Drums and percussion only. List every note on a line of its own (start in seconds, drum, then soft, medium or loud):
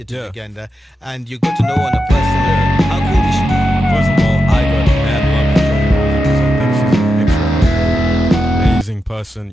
1.43 snare medium
1.59 high tom medium
1.76 mid tom medium
1.93 floor tom medium
2.10 kick loud
2.10 open hi-hat soft
2.79 snare loud
2.79 open hi-hat soft
3.14 kick medium
3.49 open hi-hat soft
4.17 snare medium
4.17 open hi-hat soft
4.52 kick medium
4.86 kick loud
4.86 open hi-hat soft
5.56 snare loud
5.56 open hi-hat soft
5.90 kick medium
6.24 open hi-hat soft
6.92 snare medium
6.92 open hi-hat soft
7.28 kick medium
7.62 kick loud
7.62 open hi-hat soft
8.31 snare loud
8.31 open hi-hat soft
8.65 kick medium